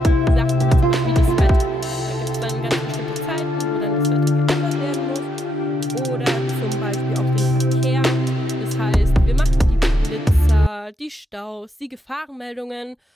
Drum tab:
CC |------------------------------------------------|x-----------------------------------------------|------------------------------------------------|------------------------------------------------|
HH |x-----------x--x--x-----x-----x-----x-----x-----|x-----------x-x-x-x-----x-----x-----x-----x-----|x-----------x-----x-----x-----x-----x-----x-----|x-----------x-x-x-x-----x-----x-----x-----x-----|
CP |------------------------x-----------------------|------------------------x-----------------------|------------------------x-----------------------|------------------------x-----------------------|
SD |------------------------o-----------------------|------------------------o-----------------------|------------------------o-----------------------|------------------------o-----------------------|
BD |o-----o-----------o-----------o-----o--o--------|------------------------------------------------|------------------------------------------------|------------------------------------------------|

CC |------------------------------------------------|------------------------------------------------|
HH |x-----o-----x--x--x-----x-----x-----x-----x-----|x-----------x-x-x-x-----x-----x-----x-----x-----|
CP |------------------------x-----------------------|------------------------x-----------------------|
SD |------------------------o-----------------------|------------------------o-----------------------|
BD |------------------------------------------------|o-----o-----------o-----------------o-----------|